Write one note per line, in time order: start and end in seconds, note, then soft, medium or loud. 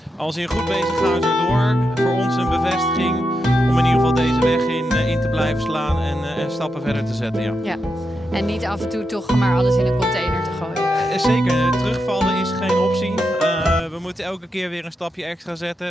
0.50 1.19 E2 medium
0.50 1.45 E3 medium
0.50 0.58 B4 medium
0.59 0.66 B4 medium
0.67 0.73 B4 medium
0.74 0.81 B4 medium
0.82 0.88 B4 medium
0.90 0.97 B4 medium
0.98 1.78 B3 soft
0.98 1.78 E4 soft
0.98 1.78 G4 soft
0.98 1.05 B4 medium
1.07 1.15 B4 soft
1.23 1.93 A4 medium
1.48 1.83 B1 medium
1.48 2.43 B2 medium
1.97 2.75 B3 soft
1.97 2.75 E4 soft
1.97 2.71 G4 medium
1.97 2.76 G4 medium
2.46 3.15 E2 medium
2.46 3.41 E3 medium
2.71 3.44 F#4 medium
2.95 3.73 G3 soft
2.95 3.73 B3 soft
2.95 3.73 E4 soft
3.44 4.47 B1 medium
3.44 4.38 B2 medium
3.44 4.17 G4 medium
3.92 4.40 B3 soft
3.92 4.41 E4 soft
3.92 4.41 G4 medium
4.17 4.40 A4 medium
4.41 4.81 B3 soft
4.41 4.81 E4 soft
4.41 4.81 G4 medium
4.41 4.90 B4 medium
4.90 5.59 A1 medium
4.90 5.85 A3 medium
4.90 8.77 C5 medium
5.39 6.17 E4 soft
5.39 6.17 A4 soft
5.39 6.17 C5 soft
5.88 6.22 E2 medium
5.88 6.83 E3 medium
6.37 7.15 E4 soft
6.37 7.15 A4 soft
6.37 7.15 C5 medium
6.86 7.54 A1 medium
6.86 7.80 A3 medium
7.34 8.12 E4 soft
7.34 8.12 A4 soft
7.34 8.13 C5 soft
7.83 8.85 E2 medium
7.83 8.78 E3 medium
8.32 8.79 E4 soft
8.32 8.79 A4 soft
8.32 8.80 C5 medium
8.80 9.19 E4 soft
8.80 9.19 A4 soft
8.80 9.20 C5 soft
9.29 9.98 B1 medium
9.29 10.24 B3 medium
9.29 10.02 B4 medium
9.78 10.56 F#4 soft
9.78 10.56 B4 soft
9.78 10.56 D#5 medium
10.02 10.71 A4 medium
10.27 10.61 F#2 medium
10.27 11.21 D#3 medium
10.75 11.26 G4 medium
10.75 11.54 B4 soft
10.75 11.54 D#5 soft
10.75 11.53 F#5 soft
11.24 11.92 B1 medium
11.24 12.18 B3 medium
11.24 11.47 B4 medium
11.49 11.73 C5 medium
11.72 12.50 F#4 soft
11.72 12.50 B4 soft
11.72 12.18 B4 medium
11.72 12.50 D#5 medium
12.20 13.22 F#2 medium
12.20 13.15 F#3 medium
12.20 12.69 A4 medium
12.68 13.16 F#4 soft
12.68 13.16 B4 soft
12.68 13.18 B4 medium
12.68 13.17 D#5 soft
13.17 13.56 F#4 soft
13.17 13.56 B4 soft
13.17 13.41 C5 medium
13.17 13.57 D#5 soft
13.41 13.65 D#5 medium
13.65 13.80 E2 medium
13.65 13.80 E3 medium
13.65 13.80 E5 medium